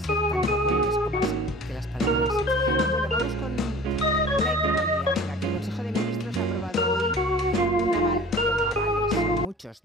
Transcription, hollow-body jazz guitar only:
X:1
M:4/4
L:1/8
Q:"Swing" 1/4=152
K:Bbm
V:1 name="Hollow-body jazz guitar"
z3 [E,B,DG] z2 [E,B,DG] z | z2 [E,B,DG] z2 [E,B,DG] z2 | [A,DF]3 [A,DF]3 z [A,DF] | z3 [A,DF] z2 [A,DF] z |
[G,B,DF] z4 z [G,B,DF]2 | [F,=A,E^G] z4 z [F,A,EG]2 |]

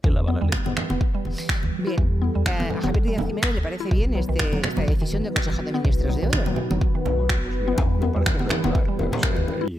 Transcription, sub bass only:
X:1
M:4/4
L:1/16
Q:"Swing 16ths" 1/4=124
K:Em
V:1 name="Sub bass" clef=bass
E,,3 E,, z3 E,,, z2 E,,, z2 D,, z2 | E,,3 E,, z3 E,,, z2 E,,, z2 D,, z2 | B,,,3 B,,, z3 F,,, z2 F,,, z2 A,,, z2 | B,,,3 B,,, z3 F,,, z2 B,,,3 F,,,3 |
E,,3 E,, z3 E,,, z2 E,,, z2 D,, z2 |]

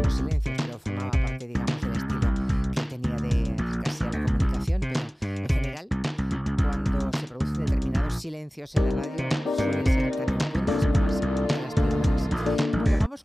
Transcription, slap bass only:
X:1
M:4/4
L:1/16
Q:1/4=110
K:Cdor
V:1 name="Slap bass" clef=bass
C,,2 z C, z2 G,,2 C,2 z C,, z C,, C,, _D,, | C,,2 C,,2 z2 D,,2 C,,2 B,,,2 z A,,, D,, _D,, | C,,2 z C, z2 G,,2 C,2 z C,, z C,, C,, _D,, | C,,2 C,,2 z2 D,,2 C,,2 B,,,2 z4 |
C,,2 z C, z2 G,,2 C,2 z C,, z C,, C,, _D,, | C,,2 C,,2 z2 D,,2 C,,2 B,,,2 z A,,, D,, _D,, |]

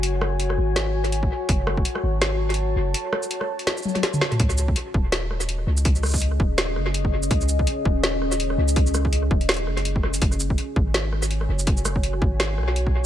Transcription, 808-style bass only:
X:1
M:4/4
L:1/8
Q:"Swing 16ths" 1/4=165
K:F#dor
V:1 name="808-style bass" clef=bass
F,,,3 G,,,4 z | F,,,2 z G,,,4 F,,, | z8 | C,,2 z D,,,4 C,,- |
C,,3 D,,,2 F,,,3 | C,,2 z D,,,4 C,,- | C,,3 D,,,2 F,,,3 | F,,,2 z G,,,4 F,,,- |
F,,,3 G,,,2 B,,,3 |]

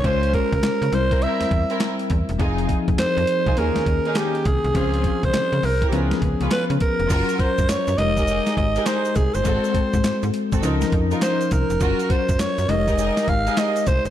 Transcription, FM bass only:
X:1
M:4/4
L:1/16
Q:"Swing 16ths" 1/4=102
K:Dblyd
V:1 name="FM bass" clef=bass
D,,3 D,, D, D, C,,3 =E,, E,, z3 E,, =E,,, | F,,,3 F,,, F,, F,, z C,, E,, E,, E,, z3 C,, C,, | D,,3 D,, z D, C,,2 D,,2 D,, D,, z D, z F,,, | [K:Gblyd] G,,, z G,, G,, G,, G,, F,,,4 A,,,2 z2 C,, =G,,, |
A,,, z A,, A,, A,, A,, z A,,, D,,2 F,,2 z2 C,, F,,, | G,,, z G,, G,, z G,, F,,,4 A,,,2 z2 C,, =G,,, |]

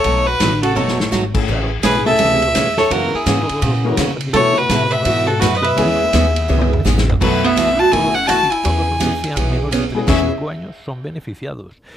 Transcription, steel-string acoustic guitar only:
X:1
M:4/4
L:1/16
Q:"Swing" 1/4=167
K:E
V:1 name="Steel-string acoustic guitar"
[B,,F,A,DF]2 z2 [B,,F,A,DF] z3 [B,,F,A,DF]2 z2 [B,,F,A,DF] z3 | [C,E,A,CG]2 z2 [C,E,A,CG] z3 [C,E,A,CG]2 z2 [C,E,A,CG] z3 | [C,E,^A,CF]2 z2 [C,E,A,CF] z3 [C,E,A,CF]2 z2 [C,E,A,CF] z3 | [B,,E,A,EF]2 z2 [B,,E,A,EF] z3 [B,,E,A,EF]2 z2 [B,,E,A,EF] z3 |
[E,B,CG]2 z2 [E,B,CG] z3 [E,B,CG]2 z2 [E,B,CG] z3 | [B,,E,A,EF]2 z2 [B,,E,A,EF] z3 [B,,E,A,EF]2 z2 [B,,E,A,EF] z3 | [E,B,CG]2 z2 [E,B,CG] z3 [E,B,CG]2 z2 [E,B,CG] z3 | [E,B,CG]2 z12 z2 |]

